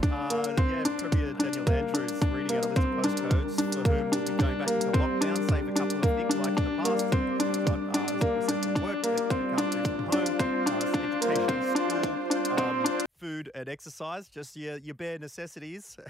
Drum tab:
HH |x-xxx-xxx-xxx-xx|x-xxx-xxx-xxx-xx|x-xxx-xxx-xxx-xx|x-xxx-xxx-xxx-xx|
T2 |----------------|----------------|----------------|----------------|
BD |o---o---o---o---|o---o---o---o---|o---o---o---o---|o---o---o---o---|

HH |x-xxx-xxx-xxx-xx|x-xxx-xxx-xxx-xx|
T2 |---------o------|---o------------|
BD |o---o---o---o---|o---o---o---o---|